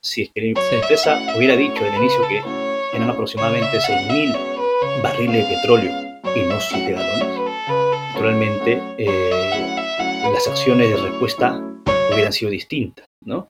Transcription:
0.56 F#2 C#5
0.82 E5
1.03 A3 C#4 E4 F#4 F#5
1.28 E5
1.50 A3 C#4 E4 F#4 C#5
1.76 A4
1.97 C#3 B4
2.23 A4
2.44 A3 C#4 E4 F#4 C#5
2.92 A3 C#4 E4 F#4
3.38 C#3 C#5
3.62 E5
3.84 G#3 B3 F#4 F#5
3.88 C#4
4.09 E5
4.34 G#3 B3 C#4 F#4 C#5
4.58 B4
4.81 C#3 C#5
5.06 C#5
5.27 G#3 B3 C#4 F4 F5
5.75 G#3 B3 C#4 F4
6.24 F#2 C#5
6.50 E5
6.70 F#3 A3 C#4 F#4 F#5
6.97 E5
7.18 F#3 A3 C#4 F#4 C#5
7.37 B4
7.46 A4
7.67 C#3 B4
7.93 A4
8.14 F#3 A3 C#4 F#4 C#5
8.60 F#3 A3 C#4 F#4
9.07 F#2 C#5
9.31 E5
9.52 F#3 A3 C#4 E4 F#5
9.77 E5
9.98 F#3 A3 C#4 E4 F#5
10.24 B4
10.46 C#3 C#5
10.92 F#3 A3 C#4 E4
11.38 F#3 A3 C#4 E4
11.86 F#2 C#5, kick, ride
12.12 E5

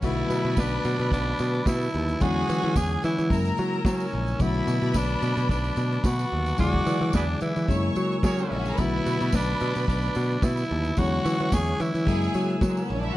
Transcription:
0.00 B1 D3 F#3 A3 B3 F#4 B4 A5 B5, kick, crash, tambourine
0.05 E4
0.18 closed hi-hat
0.30 B2, closed hi-hat, tambourine
0.45 B2, closed hi-hat
0.57 B1 D4, kick, snare, tambourine
0.84 B2, closed hi-hat, tambourine
0.99 B2, closed hi-hat
1.12 B1 D4, kick, closed hi-hat, tambourine
1.27 snare
1.38 B2, closed hi-hat, tambourine
1.55 closed hi-hat
1.66 B2 E4, kick, snare, tambourine
1.81 closed hi-hat, tambourine
1.94 D#2, open hi-hat
2.08 closed hi-hat, tambourine
2.20 E2 D3 F#3 G#3 C#4 E4 F#4 G#4 C#5 F#5 G#5, kick, closed hi-hat, tambourine
2.49 E3, closed hi-hat, tambourine
2.63 E3, closed hi-hat
2.76 E2 G#4, kick, snare, tambourine
3.03 E3 E4, closed hi-hat, tambourine
3.18 E3, closed hi-hat, tambourine
3.29 F#2 C#3 F#3 G#3 A#3 E4 A#4 A#5 E6, kick, closed hi-hat, tambourine
3.45 snare, closed hi-hat, tambourine
3.57 F#3, closed hi-hat, tambourine
3.73 closed hi-hat
3.85 F#3 C#4, kick, snare, tambourine
4.00 tambourine
4.12 A#1, open hi-hat
4.27 closed hi-hat, tambourine
4.39 B1 C#3 F#3 A3 B3 E4 F#4 B4 A5 B5 D6, kick, closed hi-hat, tambourine
4.45 D3
4.54 closed hi-hat
4.67 B2, closed hi-hat, tambourine
4.82 B2, closed hi-hat
4.94 B1 D4, kick, snare, tambourine
5.21 B2, closed hi-hat, tambourine
5.37 B2, closed hi-hat, tambourine
5.49 B1 D4, kick, closed hi-hat, tambourine
5.64 tambourine
5.76 B2, closed hi-hat, tambourine
5.92 closed hi-hat
6.04 B2 F#4, kick, snare, tambourine
6.19 tambourine
6.31 D#2, open hi-hat
6.46 closed hi-hat, tambourine
6.57 E2 C#3 D3 F#3 G#3 E4 F#4 G#4 D5 F#5 G#5 D6, kick, closed hi-hat, tambourine
6.74 kick
6.86 E3, closed hi-hat, tambourine
7.01 E3, closed hi-hat
7.13 E2 D4 F#4 G#4 B4, kick, snare, tambourine
7.29 closed hi-hat
7.41 E3 E4, closed hi-hat, tambourine
7.56 E3, closed hi-hat, tambourine
7.68 F#2 C#3 F#3 G#3 A#3 D4 A#4 C#5 G#5 C#6 E6, kick, closed hi-hat, tambourine
7.77 E4
7.84 snare, closed hi-hat
7.95 F#3, closed hi-hat, tambourine
8.12 closed hi-hat
8.23 F#3 C#4 G#4 A#4 C#5, kick, snare, tambourine
8.37 C#4 C#5, closed hi-hat, tambourine
8.44 D4 D5
8.51 A#1 E4 E5, open hi-hat
8.58 F#4 F#5
8.64 G#4 G#5, closed hi-hat, tambourine
8.71 A#4 A#5
8.78 B1 C#3 F#3 A3 B3 E4 F#4 B4 A5 B5, kick, closed hi-hat, tambourine
8.84 D3
9.06 B2, closed hi-hat, tambourine
9.21 B2, closed hi-hat, tambourine
9.33 B1 D4, kick, snare, tambourine
9.49 closed hi-hat
9.60 B2, closed hi-hat, tambourine
9.75 B2, closed hi-hat, tambourine
9.88 B1 D4, kick, closed hi-hat, tambourine
10.02 snare, tambourine
10.15 B2, closed hi-hat, tambourine
10.31 closed hi-hat
10.42 B2 E4, kick, snare, tambourine
10.57 closed hi-hat, tambourine
10.70 D#2, open hi-hat
10.84 closed hi-hat, tambourine
10.96 E2 D3 F#3 G#3 C#4 E4 F#4 C#5 F#5 G#5 C#6, kick, closed hi-hat, tambourine
11.25 E3, closed hi-hat, tambourine
11.40 E3, closed hi-hat
11.52 E2 G#4, kick, snare, tambourine
11.79 E3 E4, closed hi-hat, tambourine
11.95 E3, closed hi-hat, tambourine
12.06 F#2 C#3 F#3 G#3 A#3 E4 G#4 A#4 G#5 E6, kick, closed hi-hat, tambourine
12.22 tambourine
12.34 F#3, closed hi-hat, tambourine
12.50 closed hi-hat
12.61 F#3, kick, snare, tambourine
12.70 G#3 G#4
12.76 A#3 A#4, tambourine
12.83 B3 B4
12.89 A#1 C#4 C#5, open hi-hat
12.98 D4 D5
13.03 E4 E5, closed hi-hat
13.12 F#4 F#5

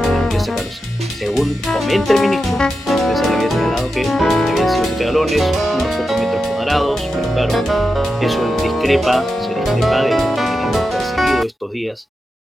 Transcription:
Already playing: A#3
0.02 F1 D#3 G#3 C#4 F#4 A#4, hi-hat pedal, ride
0.30 F#1 G#3, ride
0.47 A#3
0.57 G#1, hi-hat pedal, ride
0.72 muted upright bass stroke
0.83 A#1, ride
0.99 snare
1.09 C#2, hi-hat pedal, ride
1.26 ride
1.36 B1, ride
1.62 A1 E4, hi-hat pedal, ride
1.79 D4, snare
1.89 A2, ride
1.98 F#2
2.05 D2 C#4, snare, ride
2.16 G#2, hi-hat pedal, ride
2.33 muted upright bass stroke, ride
2.44 F#2 B3, snare, ride
2.53 D2
2.59 B1 C#4, kick
2.69 E2, hi-hat pedal, ride
2.86 F#3 B3 C#4 E4 A4 C#5, muted upright bass stroke, snare, ride
2.96 D2 B3, snare, ride
3.13 D4, kick
3.23 C#2 F#3 B3 E4 A4 C#5, hi-hat pedal, ride
3.40 ride
3.50 B1 E3 A3 D4 E4 G#4 B4, ride
3.76 A1, hi-hat pedal, ride
3.93 D4, ride
4.03 G#1 C#4, snare, ride
4.19 E3 A3 D4 E4 G#4 B4, kick
4.29 A1, hi-hat pedal, ride
4.46 muted upright bass stroke, ride
4.56 B1 F#3 B3 E4 F#4 A4 C#5, ride
4.74 snare
4.82 C#2, hi-hat pedal, ride
5.09 D2
5.26 snare
5.35 E2 D3, snare, hi-hat pedal
5.40 F#3
5.53 G#3, kick, crash
5.57 F3
5.62 D#2
5.79 A#3 D#4, muted upright bass stroke, kick, ride
5.89 F2, hi-hat pedal
6.06 A#3 C#4, snare
6.16 F#2, ride
6.43 F2, hi-hat pedal, ride
6.70 D#2 F#3 A#3, ride
6.79 C#2
6.86 A#1 F3 G#3
6.96 C2 D#3 F#3, hi-hat pedal, ride
7.12 F#3 C4 F4 A#4 D#5, ride
7.22 A#1, ride
7.49 G#1 F3 F#3 A#3 D#4 G#4 C#5, hi-hat pedal, ride
7.66 F3 G#3, kick, ride
7.77 F#1
7.95 A#2 C#3
8.04 A#1, hi-hat pedal, ride
8.21 A#2 D#3 F3 A#3 D#4 G#4 C#5
8.31 C#2, ride
8.58 D#2 F3 A#3 D#4 G#4 D#5, hi-hat pedal, ride
8.84 F#2 D#3 F#3, ride
8.93 D#2
9.01 C#2 F3 G#3, snare
9.11 F2 F#3 A#3, hi-hat pedal, ride
9.27 muted upright bass stroke, ride
9.38 G#2
9.55 D#3 G#3 C#4 F#4 C5
9.65 A#2 F3 G#3, hi-hat pedal, ride
9.81 A3, kick, ride
9.85 F#3
9.91 B2 C#3 G#3 F#4 B4 D5
10.10 C#4 E4
10.18 A2, hi-hat pedal, ride
10.35 B3 D4, ride
10.45 F#2, ride
10.54 D2
10.62 B1 E3 A3 D4 G#4 B4
10.72 E2 F#3 A3, hi-hat pedal, ride
10.89 F#3 B3, muted upright bass stroke, snare
10.99 D2, snare, ride
11.16 D4 F#4, kick
11.26 C#2, hi-hat pedal, ride

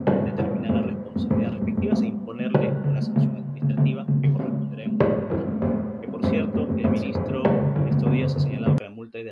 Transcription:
0.07 taiko, taiko low-mid, taiko high
0.23 taiko low-mid
0.38 taiko, taiko low-mid
0.54 taiko high
0.69 taiko low-mid, taiko high
1.16 taiko low-mid, taiko high
1.31 taiko low-mid, taiko high
1.62 taiko low-mid, taiko high
1.77 taiko low-mid, taiko high
1.92 taiko high
2.39 taiko high
2.54 taiko, taiko mid, taiko high
2.69 taiko mid
2.84 taiko mid
3.01 taiko high
3.16 taiko mid, taiko high
3.62 taiko mid, taiko high
3.77 taiko mid, taiko high
4.08 taiko mid, taiko high
4.23 taiko mid, taiko high
4.39 taiko high
4.86 taiko high
5.00 taiko, taiko low-mid, taiko high
5.16 taiko low-mid
5.31 taiko, taiko low-mid
5.47 taiko high
5.62 taiko low-mid, taiko high
6.08 taiko high
6.23 taiko low-mid, taiko high
6.54 taiko low-mid, taiko high
6.69 taiko low-mid, taiko high
6.84 taiko low-mid, taiko high
7.15 taiko low-mid
7.30 taiko high
7.45 taiko, taiko low-mid, taiko mid, taiko high
7.60 taiko low-mid, taiko mid
7.75 taiko, taiko low-mid, taiko mid
7.91 taiko low-mid, taiko mid, taiko high
8.06 taiko low-mid, taiko mid, taiko high
8.21 taiko low-mid, taiko mid
8.36 taiko low-mid, taiko mid
8.52 taiko high
8.66 taiko low-mid, taiko mid, taiko high

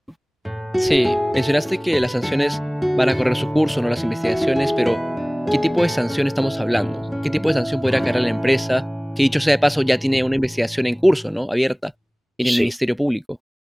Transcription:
0.45 A2
0.74 F#4
0.90 E4
1.05 G#4
1.34 A2 A4
1.65 C#4
1.93 B4
2.23 D3 A4
2.53 A3
2.82 F#4
3.11 A2 A4
3.41 A3
3.69 D4
3.97 E3
4.24 E4 F#4
4.42 E4
4.56 G#4
4.85 B2 B4
5.17 D4
5.47 G#4
5.77 A2 A4
6.10 C#4
6.42 E4
6.76 A2
7.12 C#4
7.47 E4
7.84 A2
7.89 E3
7.94 C#4
7.99 E4
8.03 A4

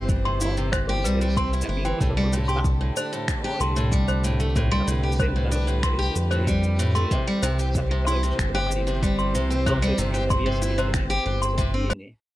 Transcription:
Already playing: G1 E3 C4 G4 C5
0.09 kick, cabasa
0.25 C3 C6
0.41 E4, cabasa
0.57 C3, cabasa
0.72 C5, finger snap, kick, cabasa
0.89 G4
1.04 C2 G3 B4, cabasa
1.21 G3, cabasa
1.37 C4 C6, kick, cabasa
1.53 E4, cabasa
1.61 cabasa
1.68 G1 E4
1.85 E3 G5, cabasa
2.00 C2 A2 D3 A3 G4 A4, kick, cabasa
2.17 G3
2.33 A2, cabasa
2.48 G4 C6, cabasa
2.64 kick, cabasa
2.81 A2
2.97 D4 C5, cabasa
3.13 A2, cabasa
3.28 finger snap, kick, cabasa
3.44 G4
3.60 C2 C6, cabasa
3.76 A2, cabasa
3.92 G3, kick, cabasa
4.08 C5, cabasa
4.24 A2, cabasa
4.40 A3, cabasa
4.56 A2 B4, kick, cabasa
4.71 G3 C6
4.87 C2 A2, cabasa
5.03 G4
5.12 cabasa
5.19 C5, kick, cabasa
5.36 A2
5.51 D4, cabasa
5.67 A2, cabasa
5.83 C6, finger snap, kick, cabasa
5.99 G4
6.15 F2, cabasa
6.31 A2 C5, cabasa
6.47 G3, kick, cabasa
6.63 cabasa
6.79 A2, cabasa
6.95 A3 C6, cabasa
7.11 C3 E3 C4 C5, kick, cabasa
7.27 G3
7.42 C2 C3 C5, cabasa
7.59 G4, cabasa
7.75 kick, cabasa
7.91 C3
8.07 E4 C6, cabasa
8.23 C3, cabasa
8.39 G1, finger snap, kick, cabasa
8.55 G4 C5
8.71 cabasa
8.87 C3, cabasa
9.03 G3, kick, cabasa
9.19 C6, cabasa
9.35 C2 C3, cabasa
9.50 C4, cabasa
9.66 C3 C5, kick, cabasa
9.82 G3, cabasa
9.98 G1 C3, cabasa
10.14 G4, cabasa
10.30 C6, kick, cabasa
10.46 C3
10.62 E4, cabasa
10.78 C3 C5, cabasa
10.94 G1, finger snap, kick, cabasa
11.10 G4, cabasa
11.26 G1 G4
11.42 C6, cabasa
11.58 C3, kick, cabasa
11.74 C4
11.90 G3 C5

